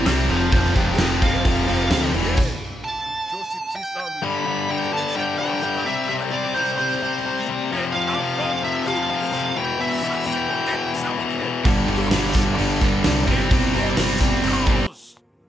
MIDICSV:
0, 0, Header, 1, 5, 480
1, 0, Start_track
1, 0, Tempo, 463679
1, 540, Time_signature, 4, 2, 24, 8
1, 15390, End_track
2, 0, Start_track
2, 0, Title_t, "Lead electric guitar"
2, 0, Program_c, 0, 29
2, 311, Note_on_c, 0, 72, 89
2, 320, Note_on_c, 0, 81, 104
2, 526, Note_off_c, 0, 72, 0
2, 534, Note_off_c, 0, 81, 0
2, 538, Note_on_c, 0, 72, 87
2, 546, Note_on_c, 0, 81, 94
2, 762, Note_off_c, 0, 72, 0
2, 776, Note_off_c, 0, 81, 0
2, 780, Note_on_c, 0, 71, 81
2, 787, Note_on_c, 0, 79, 89
2, 1004, Note_off_c, 0, 71, 0
2, 1014, Note_off_c, 0, 79, 0
2, 1025, Note_on_c, 0, 71, 85
2, 1033, Note_on_c, 0, 79, 104
2, 1245, Note_off_c, 0, 71, 0
2, 1259, Note_off_c, 0, 79, 0
2, 1270, Note_on_c, 0, 77, 113
2, 2194, Note_off_c, 0, 77, 0
2, 2941, Note_on_c, 0, 81, 120
2, 3869, Note_off_c, 0, 81, 0
2, 3892, Note_on_c, 0, 79, 91
2, 4126, Note_off_c, 0, 79, 0
2, 4142, Note_on_c, 0, 79, 103
2, 4371, Note_off_c, 0, 79, 0
2, 4385, Note_on_c, 0, 83, 114
2, 4872, Note_on_c, 0, 79, 109
2, 4873, Note_off_c, 0, 83, 0
2, 5100, Note_off_c, 0, 79, 0
2, 5104, Note_on_c, 0, 81, 101
2, 5322, Note_off_c, 0, 81, 0
2, 5341, Note_on_c, 0, 79, 108
2, 5566, Note_off_c, 0, 79, 0
2, 5578, Note_on_c, 0, 79, 110
2, 6067, Note_on_c, 0, 76, 92
2, 6070, Note_off_c, 0, 79, 0
2, 6284, Note_off_c, 0, 76, 0
2, 6303, Note_on_c, 0, 76, 103
2, 6366, Note_off_c, 0, 76, 0
2, 6536, Note_on_c, 0, 74, 83
2, 6758, Note_off_c, 0, 74, 0
2, 6771, Note_on_c, 0, 72, 90
2, 6995, Note_off_c, 0, 72, 0
2, 7017, Note_on_c, 0, 72, 82
2, 7693, Note_off_c, 0, 72, 0
2, 8203, Note_on_c, 0, 77, 105
2, 8946, Note_off_c, 0, 77, 0
2, 8950, Note_on_c, 0, 76, 93
2, 9184, Note_off_c, 0, 76, 0
2, 9188, Note_on_c, 0, 77, 111
2, 9910, Note_on_c, 0, 79, 105
2, 9922, Note_off_c, 0, 77, 0
2, 10148, Note_off_c, 0, 79, 0
2, 10151, Note_on_c, 0, 76, 108
2, 10620, Note_on_c, 0, 79, 93
2, 10637, Note_off_c, 0, 76, 0
2, 11296, Note_off_c, 0, 79, 0
2, 15390, End_track
3, 0, Start_track
3, 0, Title_t, "Distorted electric guitar"
3, 0, Program_c, 1, 30
3, 55, Note_on_c, 1, 48, 104
3, 63, Note_on_c, 1, 55, 114
3, 68, Note_on_c, 1, 60, 106
3, 283, Note_off_c, 1, 48, 0
3, 287, Note_off_c, 1, 55, 0
3, 290, Note_off_c, 1, 60, 0
3, 297, Note_on_c, 1, 41, 88
3, 306, Note_on_c, 1, 48, 99
3, 313, Note_on_c, 1, 53, 113
3, 530, Note_off_c, 1, 41, 0
3, 537, Note_off_c, 1, 48, 0
3, 542, Note_off_c, 1, 53, 0
3, 542, Note_on_c, 1, 41, 96
3, 549, Note_on_c, 1, 48, 95
3, 555, Note_on_c, 1, 53, 105
3, 769, Note_off_c, 1, 41, 0
3, 776, Note_off_c, 1, 48, 0
3, 778, Note_off_c, 1, 53, 0
3, 781, Note_on_c, 1, 41, 84
3, 788, Note_on_c, 1, 48, 95
3, 791, Note_on_c, 1, 53, 96
3, 1010, Note_off_c, 1, 41, 0
3, 1016, Note_off_c, 1, 48, 0
3, 1022, Note_off_c, 1, 53, 0
3, 1023, Note_on_c, 1, 41, 96
3, 1028, Note_on_c, 1, 48, 101
3, 1034, Note_on_c, 1, 53, 116
3, 1244, Note_off_c, 1, 41, 0
3, 1254, Note_off_c, 1, 48, 0
3, 1256, Note_on_c, 1, 41, 84
3, 1257, Note_off_c, 1, 53, 0
3, 1267, Note_on_c, 1, 48, 84
3, 1269, Note_on_c, 1, 53, 92
3, 1488, Note_off_c, 1, 41, 0
3, 1494, Note_off_c, 1, 48, 0
3, 1498, Note_off_c, 1, 53, 0
3, 1500, Note_on_c, 1, 41, 96
3, 1507, Note_on_c, 1, 48, 106
3, 1511, Note_on_c, 1, 53, 98
3, 1723, Note_off_c, 1, 41, 0
3, 1729, Note_off_c, 1, 48, 0
3, 1733, Note_off_c, 1, 53, 0
3, 1736, Note_on_c, 1, 41, 88
3, 1742, Note_on_c, 1, 48, 94
3, 1745, Note_on_c, 1, 53, 97
3, 1969, Note_off_c, 1, 41, 0
3, 1974, Note_off_c, 1, 48, 0
3, 1981, Note_off_c, 1, 53, 0
3, 1981, Note_on_c, 1, 41, 106
3, 1986, Note_on_c, 1, 48, 101
3, 1994, Note_on_c, 1, 53, 113
3, 2205, Note_off_c, 1, 41, 0
3, 2207, Note_off_c, 1, 48, 0
3, 2211, Note_off_c, 1, 53, 0
3, 2220, Note_on_c, 1, 40, 104
3, 2226, Note_on_c, 1, 47, 104
3, 2232, Note_on_c, 1, 52, 100
3, 2444, Note_off_c, 1, 40, 0
3, 2447, Note_off_c, 1, 47, 0
3, 2450, Note_off_c, 1, 52, 0
3, 4371, Note_on_c, 1, 43, 94
3, 4377, Note_on_c, 1, 50, 101
3, 4384, Note_on_c, 1, 55, 106
3, 4611, Note_off_c, 1, 43, 0
3, 4611, Note_off_c, 1, 50, 0
3, 4615, Note_on_c, 1, 43, 85
3, 4623, Note_off_c, 1, 55, 0
3, 4623, Note_on_c, 1, 50, 85
3, 4628, Note_on_c, 1, 55, 102
3, 4849, Note_off_c, 1, 50, 0
3, 4850, Note_off_c, 1, 43, 0
3, 4854, Note_on_c, 1, 43, 104
3, 4861, Note_on_c, 1, 50, 110
3, 4865, Note_off_c, 1, 55, 0
3, 4869, Note_on_c, 1, 55, 121
3, 5078, Note_off_c, 1, 43, 0
3, 5087, Note_off_c, 1, 50, 0
3, 5091, Note_on_c, 1, 43, 83
3, 5093, Note_off_c, 1, 55, 0
3, 5099, Note_on_c, 1, 50, 92
3, 5105, Note_on_c, 1, 55, 108
3, 5329, Note_off_c, 1, 43, 0
3, 5333, Note_off_c, 1, 50, 0
3, 5341, Note_on_c, 1, 43, 97
3, 5342, Note_off_c, 1, 55, 0
3, 5345, Note_on_c, 1, 50, 103
3, 5354, Note_on_c, 1, 55, 114
3, 5569, Note_off_c, 1, 43, 0
3, 5576, Note_off_c, 1, 50, 0
3, 5582, Note_on_c, 1, 43, 84
3, 5583, Note_off_c, 1, 55, 0
3, 5588, Note_on_c, 1, 50, 85
3, 5596, Note_on_c, 1, 55, 95
3, 5811, Note_off_c, 1, 43, 0
3, 5818, Note_off_c, 1, 50, 0
3, 5824, Note_off_c, 1, 55, 0
3, 5824, Note_on_c, 1, 43, 109
3, 5830, Note_on_c, 1, 50, 101
3, 5837, Note_on_c, 1, 55, 108
3, 6044, Note_off_c, 1, 43, 0
3, 6047, Note_off_c, 1, 50, 0
3, 6050, Note_off_c, 1, 55, 0
3, 6062, Note_on_c, 1, 48, 93
3, 6065, Note_on_c, 1, 55, 103
3, 6073, Note_on_c, 1, 60, 95
3, 6287, Note_off_c, 1, 48, 0
3, 6292, Note_off_c, 1, 55, 0
3, 6300, Note_on_c, 1, 48, 98
3, 6305, Note_on_c, 1, 55, 110
3, 6310, Note_off_c, 1, 60, 0
3, 6314, Note_on_c, 1, 60, 114
3, 6532, Note_off_c, 1, 48, 0
3, 6542, Note_off_c, 1, 55, 0
3, 6545, Note_on_c, 1, 48, 85
3, 6554, Note_on_c, 1, 55, 96
3, 6557, Note_off_c, 1, 60, 0
3, 6561, Note_on_c, 1, 60, 100
3, 6769, Note_off_c, 1, 48, 0
3, 6778, Note_off_c, 1, 55, 0
3, 6782, Note_on_c, 1, 48, 90
3, 6791, Note_on_c, 1, 55, 99
3, 6796, Note_off_c, 1, 60, 0
3, 6800, Note_on_c, 1, 60, 116
3, 7015, Note_off_c, 1, 48, 0
3, 7020, Note_off_c, 1, 55, 0
3, 7027, Note_on_c, 1, 48, 96
3, 7028, Note_off_c, 1, 60, 0
3, 7032, Note_on_c, 1, 55, 98
3, 7040, Note_on_c, 1, 60, 103
3, 7255, Note_off_c, 1, 48, 0
3, 7263, Note_off_c, 1, 55, 0
3, 7266, Note_off_c, 1, 60, 0
3, 7267, Note_on_c, 1, 48, 102
3, 7275, Note_on_c, 1, 55, 105
3, 7278, Note_on_c, 1, 60, 105
3, 7495, Note_off_c, 1, 48, 0
3, 7500, Note_off_c, 1, 55, 0
3, 7504, Note_off_c, 1, 60, 0
3, 7507, Note_on_c, 1, 48, 84
3, 7513, Note_on_c, 1, 55, 93
3, 7517, Note_on_c, 1, 60, 105
3, 7731, Note_off_c, 1, 48, 0
3, 7738, Note_off_c, 1, 55, 0
3, 7743, Note_on_c, 1, 48, 115
3, 7746, Note_off_c, 1, 60, 0
3, 7751, Note_on_c, 1, 55, 107
3, 7758, Note_on_c, 1, 60, 122
3, 7963, Note_off_c, 1, 48, 0
3, 7967, Note_off_c, 1, 55, 0
3, 7971, Note_off_c, 1, 60, 0
3, 7983, Note_on_c, 1, 41, 95
3, 7987, Note_on_c, 1, 48, 101
3, 7994, Note_on_c, 1, 53, 111
3, 8213, Note_off_c, 1, 41, 0
3, 8220, Note_off_c, 1, 48, 0
3, 8225, Note_on_c, 1, 41, 91
3, 8228, Note_off_c, 1, 53, 0
3, 8232, Note_on_c, 1, 48, 99
3, 8240, Note_on_c, 1, 53, 120
3, 8454, Note_off_c, 1, 41, 0
3, 8460, Note_off_c, 1, 48, 0
3, 8463, Note_off_c, 1, 53, 0
3, 8466, Note_on_c, 1, 41, 86
3, 8472, Note_on_c, 1, 48, 97
3, 8476, Note_on_c, 1, 53, 95
3, 8684, Note_off_c, 1, 41, 0
3, 8690, Note_off_c, 1, 48, 0
3, 8694, Note_off_c, 1, 53, 0
3, 8696, Note_on_c, 1, 41, 97
3, 8702, Note_on_c, 1, 48, 107
3, 8707, Note_on_c, 1, 53, 121
3, 8914, Note_off_c, 1, 41, 0
3, 8922, Note_off_c, 1, 48, 0
3, 8927, Note_on_c, 1, 41, 91
3, 8929, Note_off_c, 1, 53, 0
3, 8935, Note_on_c, 1, 48, 100
3, 8941, Note_on_c, 1, 53, 104
3, 9156, Note_off_c, 1, 41, 0
3, 9164, Note_off_c, 1, 48, 0
3, 9167, Note_off_c, 1, 53, 0
3, 9168, Note_on_c, 1, 41, 100
3, 9177, Note_on_c, 1, 48, 106
3, 9180, Note_on_c, 1, 53, 118
3, 9398, Note_off_c, 1, 41, 0
3, 9409, Note_off_c, 1, 48, 0
3, 9409, Note_off_c, 1, 53, 0
3, 9411, Note_on_c, 1, 41, 84
3, 9421, Note_on_c, 1, 48, 91
3, 9422, Note_on_c, 1, 53, 94
3, 9635, Note_off_c, 1, 41, 0
3, 9641, Note_off_c, 1, 48, 0
3, 9645, Note_off_c, 1, 53, 0
3, 9647, Note_on_c, 1, 41, 109
3, 9654, Note_on_c, 1, 48, 104
3, 9658, Note_on_c, 1, 53, 114
3, 9876, Note_off_c, 1, 41, 0
3, 9879, Note_off_c, 1, 48, 0
3, 9881, Note_off_c, 1, 53, 0
3, 9891, Note_on_c, 1, 40, 90
3, 9901, Note_on_c, 1, 47, 102
3, 9903, Note_on_c, 1, 52, 100
3, 10119, Note_off_c, 1, 40, 0
3, 10127, Note_off_c, 1, 47, 0
3, 10130, Note_off_c, 1, 52, 0
3, 10131, Note_on_c, 1, 40, 104
3, 10139, Note_on_c, 1, 47, 99
3, 10142, Note_on_c, 1, 52, 100
3, 10364, Note_off_c, 1, 40, 0
3, 10369, Note_off_c, 1, 47, 0
3, 10375, Note_off_c, 1, 52, 0
3, 10376, Note_on_c, 1, 40, 94
3, 10381, Note_on_c, 1, 47, 87
3, 10387, Note_on_c, 1, 52, 100
3, 10607, Note_off_c, 1, 40, 0
3, 10611, Note_off_c, 1, 47, 0
3, 10619, Note_on_c, 1, 40, 104
3, 10620, Note_off_c, 1, 52, 0
3, 10624, Note_on_c, 1, 47, 96
3, 10632, Note_on_c, 1, 52, 117
3, 10848, Note_off_c, 1, 40, 0
3, 10858, Note_off_c, 1, 47, 0
3, 10861, Note_on_c, 1, 40, 82
3, 10862, Note_off_c, 1, 52, 0
3, 10871, Note_on_c, 1, 47, 94
3, 10874, Note_on_c, 1, 52, 96
3, 11084, Note_off_c, 1, 40, 0
3, 11090, Note_off_c, 1, 47, 0
3, 11096, Note_on_c, 1, 40, 98
3, 11100, Note_off_c, 1, 52, 0
3, 11103, Note_on_c, 1, 47, 108
3, 11112, Note_on_c, 1, 52, 105
3, 11322, Note_off_c, 1, 40, 0
3, 11328, Note_off_c, 1, 47, 0
3, 11334, Note_on_c, 1, 40, 95
3, 11335, Note_off_c, 1, 52, 0
3, 11341, Note_on_c, 1, 47, 92
3, 11348, Note_on_c, 1, 52, 89
3, 11562, Note_off_c, 1, 40, 0
3, 11570, Note_off_c, 1, 47, 0
3, 11575, Note_on_c, 1, 40, 101
3, 11576, Note_off_c, 1, 52, 0
3, 11583, Note_on_c, 1, 47, 108
3, 11588, Note_on_c, 1, 52, 110
3, 11803, Note_off_c, 1, 40, 0
3, 11811, Note_off_c, 1, 47, 0
3, 11813, Note_off_c, 1, 52, 0
3, 11816, Note_on_c, 1, 40, 76
3, 11823, Note_on_c, 1, 47, 84
3, 11825, Note_on_c, 1, 52, 80
3, 12041, Note_off_c, 1, 40, 0
3, 12045, Note_off_c, 1, 47, 0
3, 12046, Note_off_c, 1, 52, 0
3, 12054, Note_on_c, 1, 43, 94
3, 12061, Note_on_c, 1, 50, 104
3, 12068, Note_on_c, 1, 55, 108
3, 12290, Note_off_c, 1, 50, 0
3, 12293, Note_off_c, 1, 43, 0
3, 12298, Note_on_c, 1, 43, 95
3, 12303, Note_off_c, 1, 55, 0
3, 12303, Note_on_c, 1, 50, 94
3, 12307, Note_on_c, 1, 55, 96
3, 12539, Note_off_c, 1, 43, 0
3, 12539, Note_off_c, 1, 50, 0
3, 12543, Note_on_c, 1, 43, 104
3, 12551, Note_off_c, 1, 55, 0
3, 12551, Note_on_c, 1, 50, 104
3, 12555, Note_on_c, 1, 55, 126
3, 12767, Note_off_c, 1, 43, 0
3, 12775, Note_off_c, 1, 50, 0
3, 12780, Note_on_c, 1, 43, 91
3, 12781, Note_off_c, 1, 55, 0
3, 12787, Note_on_c, 1, 50, 95
3, 12793, Note_on_c, 1, 55, 86
3, 13004, Note_off_c, 1, 43, 0
3, 13012, Note_off_c, 1, 50, 0
3, 13016, Note_off_c, 1, 55, 0
3, 13016, Note_on_c, 1, 43, 91
3, 13025, Note_on_c, 1, 50, 104
3, 13028, Note_on_c, 1, 55, 110
3, 13248, Note_off_c, 1, 43, 0
3, 13258, Note_off_c, 1, 50, 0
3, 13260, Note_on_c, 1, 43, 79
3, 13264, Note_off_c, 1, 55, 0
3, 13270, Note_on_c, 1, 50, 94
3, 13276, Note_on_c, 1, 55, 87
3, 13489, Note_off_c, 1, 43, 0
3, 13497, Note_off_c, 1, 50, 0
3, 13501, Note_on_c, 1, 43, 101
3, 13502, Note_off_c, 1, 55, 0
3, 13510, Note_on_c, 1, 50, 112
3, 13514, Note_on_c, 1, 55, 123
3, 13725, Note_off_c, 1, 43, 0
3, 13729, Note_off_c, 1, 50, 0
3, 13731, Note_off_c, 1, 55, 0
3, 13735, Note_on_c, 1, 48, 93
3, 13744, Note_on_c, 1, 55, 96
3, 13749, Note_on_c, 1, 60, 113
3, 13968, Note_off_c, 1, 48, 0
3, 13975, Note_off_c, 1, 55, 0
3, 13980, Note_on_c, 1, 48, 110
3, 13988, Note_on_c, 1, 55, 100
3, 13990, Note_off_c, 1, 60, 0
3, 13994, Note_on_c, 1, 60, 105
3, 14208, Note_off_c, 1, 48, 0
3, 14215, Note_off_c, 1, 55, 0
3, 14220, Note_on_c, 1, 48, 98
3, 14228, Note_on_c, 1, 55, 103
3, 14231, Note_off_c, 1, 60, 0
3, 14235, Note_on_c, 1, 60, 98
3, 14448, Note_off_c, 1, 48, 0
3, 14457, Note_off_c, 1, 55, 0
3, 14460, Note_on_c, 1, 48, 104
3, 14468, Note_off_c, 1, 60, 0
3, 14469, Note_on_c, 1, 55, 108
3, 14472, Note_on_c, 1, 60, 116
3, 14678, Note_off_c, 1, 48, 0
3, 14688, Note_off_c, 1, 55, 0
3, 14691, Note_on_c, 1, 48, 86
3, 14692, Note_off_c, 1, 60, 0
3, 14700, Note_on_c, 1, 55, 95
3, 14704, Note_on_c, 1, 60, 96
3, 14924, Note_off_c, 1, 48, 0
3, 14931, Note_off_c, 1, 55, 0
3, 14934, Note_off_c, 1, 60, 0
3, 14937, Note_on_c, 1, 48, 99
3, 14944, Note_on_c, 1, 55, 98
3, 14947, Note_on_c, 1, 60, 105
3, 15170, Note_off_c, 1, 48, 0
3, 15177, Note_off_c, 1, 55, 0
3, 15177, Note_off_c, 1, 60, 0
3, 15182, Note_on_c, 1, 48, 83
3, 15189, Note_on_c, 1, 55, 90
3, 15190, Note_on_c, 1, 60, 91
3, 15390, Note_off_c, 1, 48, 0
3, 15390, Note_off_c, 1, 55, 0
3, 15390, Note_off_c, 1, 60, 0
3, 15390, End_track
4, 0, Start_track
4, 0, Title_t, "Picked electric bass"
4, 0, Program_c, 2, 34
4, 64, Note_on_c, 2, 36, 89
4, 290, Note_off_c, 2, 36, 0
4, 300, Note_on_c, 2, 29, 91
4, 528, Note_off_c, 2, 29, 0
4, 547, Note_on_c, 2, 29, 105
4, 772, Note_off_c, 2, 29, 0
4, 783, Note_on_c, 2, 29, 89
4, 1009, Note_off_c, 2, 29, 0
4, 1013, Note_on_c, 2, 29, 93
4, 1244, Note_off_c, 2, 29, 0
4, 1265, Note_on_c, 2, 29, 88
4, 1490, Note_off_c, 2, 29, 0
4, 1504, Note_on_c, 2, 29, 89
4, 1729, Note_off_c, 2, 29, 0
4, 1739, Note_on_c, 2, 29, 88
4, 1966, Note_off_c, 2, 29, 0
4, 1976, Note_on_c, 2, 38, 88
4, 2204, Note_off_c, 2, 38, 0
4, 2216, Note_on_c, 2, 28, 92
4, 2444, Note_off_c, 2, 28, 0
4, 12064, Note_on_c, 2, 31, 95
4, 12288, Note_off_c, 2, 31, 0
4, 12295, Note_on_c, 2, 31, 96
4, 12523, Note_off_c, 2, 31, 0
4, 12545, Note_on_c, 2, 31, 87
4, 12769, Note_off_c, 2, 31, 0
4, 12786, Note_on_c, 2, 31, 94
4, 13009, Note_off_c, 2, 31, 0
4, 13037, Note_on_c, 2, 31, 91
4, 13255, Note_off_c, 2, 31, 0
4, 13270, Note_on_c, 2, 31, 88
4, 13492, Note_off_c, 2, 31, 0
4, 13512, Note_on_c, 2, 36, 100
4, 13733, Note_off_c, 2, 36, 0
4, 13747, Note_on_c, 2, 31, 92
4, 13970, Note_off_c, 2, 31, 0
4, 13986, Note_on_c, 2, 31, 99
4, 14210, Note_off_c, 2, 31, 0
4, 14230, Note_on_c, 2, 31, 96
4, 14453, Note_off_c, 2, 31, 0
4, 14464, Note_on_c, 2, 31, 88
4, 14689, Note_off_c, 2, 31, 0
4, 14708, Note_on_c, 2, 31, 97
4, 14932, Note_off_c, 2, 31, 0
4, 14941, Note_on_c, 2, 31, 98
4, 15168, Note_off_c, 2, 31, 0
4, 15187, Note_on_c, 2, 31, 94
4, 15390, Note_off_c, 2, 31, 0
4, 15390, End_track
5, 0, Start_track
5, 0, Title_t, "Drums"
5, 63, Note_on_c, 9, 38, 112
5, 63, Note_on_c, 9, 49, 89
5, 167, Note_off_c, 9, 38, 0
5, 167, Note_off_c, 9, 49, 0
5, 300, Note_on_c, 9, 49, 63
5, 404, Note_off_c, 9, 49, 0
5, 536, Note_on_c, 9, 49, 83
5, 543, Note_on_c, 9, 36, 114
5, 639, Note_off_c, 9, 49, 0
5, 646, Note_off_c, 9, 36, 0
5, 660, Note_on_c, 9, 38, 37
5, 763, Note_off_c, 9, 38, 0
5, 784, Note_on_c, 9, 36, 92
5, 784, Note_on_c, 9, 49, 62
5, 887, Note_off_c, 9, 49, 0
5, 888, Note_off_c, 9, 36, 0
5, 1019, Note_on_c, 9, 38, 117
5, 1019, Note_on_c, 9, 49, 84
5, 1122, Note_off_c, 9, 38, 0
5, 1122, Note_off_c, 9, 49, 0
5, 1264, Note_on_c, 9, 36, 100
5, 1264, Note_on_c, 9, 49, 79
5, 1367, Note_off_c, 9, 36, 0
5, 1367, Note_off_c, 9, 49, 0
5, 1500, Note_on_c, 9, 49, 90
5, 1503, Note_on_c, 9, 36, 93
5, 1603, Note_off_c, 9, 49, 0
5, 1606, Note_off_c, 9, 36, 0
5, 1738, Note_on_c, 9, 49, 70
5, 1842, Note_off_c, 9, 49, 0
5, 1974, Note_on_c, 9, 38, 111
5, 1974, Note_on_c, 9, 49, 91
5, 2078, Note_off_c, 9, 38, 0
5, 2078, Note_off_c, 9, 49, 0
5, 2216, Note_on_c, 9, 49, 73
5, 2320, Note_off_c, 9, 49, 0
5, 2451, Note_on_c, 9, 57, 110
5, 2460, Note_on_c, 9, 36, 106
5, 2555, Note_off_c, 9, 57, 0
5, 2563, Note_off_c, 9, 36, 0
5, 12060, Note_on_c, 9, 49, 85
5, 12062, Note_on_c, 9, 36, 127
5, 12163, Note_off_c, 9, 49, 0
5, 12165, Note_off_c, 9, 36, 0
5, 12299, Note_on_c, 9, 49, 62
5, 12403, Note_off_c, 9, 49, 0
5, 12538, Note_on_c, 9, 38, 122
5, 12538, Note_on_c, 9, 49, 86
5, 12642, Note_off_c, 9, 38, 0
5, 12642, Note_off_c, 9, 49, 0
5, 12777, Note_on_c, 9, 49, 71
5, 12783, Note_on_c, 9, 36, 93
5, 12881, Note_off_c, 9, 49, 0
5, 12886, Note_off_c, 9, 36, 0
5, 13029, Note_on_c, 9, 49, 89
5, 13132, Note_off_c, 9, 49, 0
5, 13266, Note_on_c, 9, 36, 88
5, 13266, Note_on_c, 9, 49, 67
5, 13369, Note_off_c, 9, 36, 0
5, 13369, Note_off_c, 9, 49, 0
5, 13502, Note_on_c, 9, 38, 118
5, 13502, Note_on_c, 9, 49, 93
5, 13606, Note_off_c, 9, 38, 0
5, 13606, Note_off_c, 9, 49, 0
5, 13741, Note_on_c, 9, 49, 68
5, 13745, Note_on_c, 9, 36, 86
5, 13844, Note_off_c, 9, 49, 0
5, 13848, Note_off_c, 9, 36, 0
5, 13866, Note_on_c, 9, 38, 33
5, 13970, Note_off_c, 9, 38, 0
5, 13982, Note_on_c, 9, 49, 99
5, 13986, Note_on_c, 9, 36, 122
5, 14085, Note_off_c, 9, 49, 0
5, 14089, Note_off_c, 9, 36, 0
5, 14225, Note_on_c, 9, 49, 70
5, 14328, Note_off_c, 9, 49, 0
5, 14463, Note_on_c, 9, 38, 120
5, 14463, Note_on_c, 9, 49, 103
5, 14567, Note_off_c, 9, 38, 0
5, 14567, Note_off_c, 9, 49, 0
5, 14706, Note_on_c, 9, 49, 77
5, 14707, Note_on_c, 9, 36, 96
5, 14809, Note_off_c, 9, 49, 0
5, 14810, Note_off_c, 9, 36, 0
5, 14943, Note_on_c, 9, 49, 96
5, 15047, Note_off_c, 9, 49, 0
5, 15184, Note_on_c, 9, 49, 64
5, 15185, Note_on_c, 9, 36, 96
5, 15287, Note_off_c, 9, 49, 0
5, 15288, Note_off_c, 9, 36, 0
5, 15390, End_track
0, 0, End_of_file